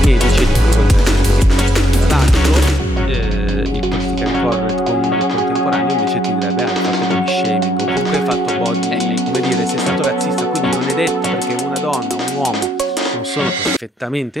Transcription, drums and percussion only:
0.04 kick loud
0.04 closed hi-hat medium
0.04 shaker medium
0.21 closed hi-hat loud
0.21 closed hi-hat medium
0.21 ride medium
0.21 shaker soft
0.29 shaker medium
0.38 snare loud
0.38 closed hi-hat medium
0.38 closed hi-hat loud
0.38 shaker medium
0.47 closed hi-hat soft
0.55 closed hi-hat medium
0.55 open hi-hat medium
0.55 ride medium
0.73 closed hi-hat medium
0.73 shaker medium
0.90 kick loud
0.90 closed hi-hat medium
0.90 ride medium
0.99 snare soft
0.99 closed hi-hat soft
1.07 snare loud
1.07 closed hi-hat medium
1.07 shaker medium
1.16 snare medium
1.24 open hi-hat medium
1.24 ride medium
1.24 shaker soft
1.42 kick loud
1.42 closed hi-hat medium
1.42 shaker medium
1.50 snare soft
1.50 snare medium
1.59 snare soft
1.59 closed hi-hat loud
1.59 closed hi-hat medium
1.59 ride medium
1.59 shaker soft
1.68 shaker medium
1.76 snare loud
1.76 closed hi-hat medium
1.76 shaker medium
1.93 snare soft
1.93 closed hi-hat medium
1.93 open hi-hat medium
1.93 ride medium
2.02 shaker soft
2.11 snare medium
2.11 closed hi-hat medium
2.11 shaker medium
2.19 snare medium
2.19 closed hi-hat medium
2.28 kick loud
2.28 closed hi-hat medium
2.28 ride medium
2.34 snare medium
2.34 closed hi-hat medium
2.45 snare medium
2.45 snare loud
2.45 closed hi-hat medium
2.45 shaker soft
2.54 snare loud
2.54 closed hi-hat medium
2.57 snare loud
2.62 snare loud
2.62 closed hi-hat medium
2.62 open hi-hat medium
2.62 ride medium
2.62 shaker soft
2.68 snare loud
2.68 closed hi-hat soft
2.80 closed hi-hat medium
2.97 closed hi-hat medium
3.14 closed hi-hat medium
3.23 closed hi-hat soft
3.31 closed hi-hat medium
3.49 closed hi-hat medium
3.66 closed hi-hat medium
3.74 closed hi-hat soft
3.83 closed hi-hat medium
3.92 snare medium
4.00 closed hi-hat medium
4.00 open hi-hat medium
4.17 closed hi-hat medium
4.26 snare medium
4.35 closed hi-hat medium
4.52 closed hi-hat medium
4.69 closed hi-hat medium
4.86 closed hi-hat medium
5.04 closed hi-hat medium
5.21 closed hi-hat medium
5.30 snare soft
5.38 closed hi-hat medium
5.55 closed hi-hat medium
5.73 closed hi-hat medium
5.90 closed hi-hat medium
5.99 closed hi-hat soft
6.07 closed hi-hat medium
6.24 closed hi-hat medium
6.42 closed hi-hat medium
6.50 closed hi-hat soft
6.59 closed hi-hat medium
6.67 snare medium
6.76 snare loud
6.76 closed hi-hat medium
6.85 snare medium
6.85 closed hi-hat medium
6.93 snare loud
6.93 closed hi-hat medium
7.02 snare medium
7.11 closed hi-hat medium
7.28 closed hi-hat medium
7.45 closed hi-hat medium
7.62 closed hi-hat medium
7.80 closed hi-hat medium
7.97 closed hi-hat medium
8.05 snare soft
8.14 closed hi-hat medium
8.31 closed hi-hat medium
8.48 closed hi-hat medium
8.66 closed hi-hat medium
8.74 closed hi-hat soft
8.83 closed hi-hat medium
9.00 closed hi-hat medium
9.17 closed hi-hat medium
9.26 closed hi-hat soft
9.35 closed hi-hat medium
9.43 snare medium
9.52 closed hi-hat medium
9.52 open hi-hat medium
9.69 closed hi-hat medium
9.78 snare medium
9.86 closed hi-hat medium
10.04 closed hi-hat medium
10.21 closed hi-hat medium
10.38 closed hi-hat medium
10.55 closed hi-hat medium
10.73 closed hi-hat medium
10.81 snare soft
10.90 closed hi-hat medium
11.07 closed hi-hat medium
11.24 closed hi-hat medium
11.42 closed hi-hat medium
11.50 closed hi-hat soft
11.59 closed hi-hat medium
11.76 closed hi-hat medium
11.93 closed hi-hat medium
12.02 closed hi-hat soft
12.11 closed hi-hat medium
12.19 snare soft
12.28 closed hi-hat medium
12.28 open hi-hat medium
12.45 closed hi-hat medium
12.54 snare medium
12.62 closed hi-hat medium
12.80 closed hi-hat medium
12.97 snare medium
12.97 closed hi-hat medium
13.01 snare medium
13.01 closed hi-hat medium
13.05 snare medium
13.05 closed hi-hat medium
13.66 snare medium

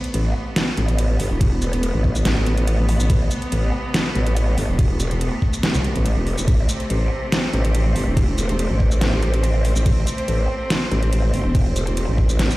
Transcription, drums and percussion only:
0.04 closed hi-hat medium
0.14 closed hi-hat medium
0.14 crash soft
0.56 snare loud
0.56 closed hi-hat medium
0.56 crash medium
0.77 closed hi-hat medium
0.88 closed hi-hat medium
0.98 closed hi-hat medium
0.98 crash soft
1.20 open hi-hat loud
1.41 kick loud
1.41 closed hi-hat medium
1.41 crash medium
1.62 closed hi-hat medium
1.62 shaker medium
1.73 closed hi-hat medium
1.83 closed hi-hat medium
1.83 crash soft
2.04 kick medium
2.15 shaker medium
2.25 snare loud
2.25 closed hi-hat medium
2.25 crash medium
2.46 closed hi-hat medium
2.58 closed hi-hat medium
2.67 closed hi-hat medium
2.67 crash soft
2.89 open hi-hat medium
3.00 shaker medium
3.10 kick loud
3.10 closed hi-hat medium
3.10 crash medium
3.31 closed hi-hat medium
3.31 shaker medium
3.42 closed hi-hat medium
3.52 closed hi-hat medium
3.52 crash soft
3.94 snare loud
3.94 closed hi-hat medium
3.94 crash medium
4.15 closed hi-hat medium
4.27 closed hi-hat medium
4.37 closed hi-hat medium
4.37 crash soft
4.58 open hi-hat medium
4.79 kick loud
4.79 closed hi-hat medium
4.79 crash medium
5.00 closed hi-hat medium
5.00 shaker medium
5.11 closed hi-hat medium
5.21 closed hi-hat medium
5.21 crash soft
5.42 kick medium
5.53 shaker medium
5.63 snare loud
5.63 closed hi-hat medium
5.63 crash medium
5.74 shaker medium
5.84 closed hi-hat medium
5.96 closed hi-hat medium
6.06 closed hi-hat medium
6.06 crash soft
6.27 open hi-hat medium
6.38 shaker medium
6.48 kick loud
6.48 closed hi-hat medium
6.48 crash medium
6.69 closed hi-hat soft
6.69 shaker medium
6.80 closed hi-hat soft
6.90 closed hi-hat medium
6.90 crash soft
7.32 snare loud
7.32 closed hi-hat medium
7.32 crash medium
7.53 closed hi-hat medium
7.65 closed hi-hat medium
7.75 closed hi-hat medium
7.75 crash soft
7.96 open hi-hat medium
8.17 kick loud
8.17 closed hi-hat medium
8.17 crash medium
8.38 closed hi-hat medium
8.38 shaker medium
8.49 closed hi-hat medium
8.59 closed hi-hat medium
8.59 crash soft
8.80 kick medium
8.91 shaker medium
9.01 snare loud
9.01 closed hi-hat medium
9.01 crash medium
9.22 closed hi-hat medium
9.34 closed hi-hat medium
9.44 closed hi-hat medium
9.44 crash soft
9.65 open hi-hat medium
9.76 shaker medium
9.86 kick loud
9.86 closed hi-hat medium
9.86 crash medium
10.07 closed hi-hat medium
10.07 shaker medium
10.18 closed hi-hat medium
10.28 closed hi-hat medium
10.28 crash medium
10.70 snare loud
10.70 closed hi-hat medium
10.70 crash medium
10.91 closed hi-hat medium
11.03 closed hi-hat medium
11.13 closed hi-hat medium
11.13 crash soft
11.34 open hi-hat loud
11.55 kick loud
11.55 closed hi-hat medium
11.55 crash medium
11.76 closed hi-hat medium
11.76 shaker medium
11.87 closed hi-hat medium
11.97 closed hi-hat medium
11.97 crash soft
12.18 kick medium
12.29 shaker medium
12.39 snare loud
12.39 closed hi-hat medium
12.39 crash medium
12.50 shaker medium

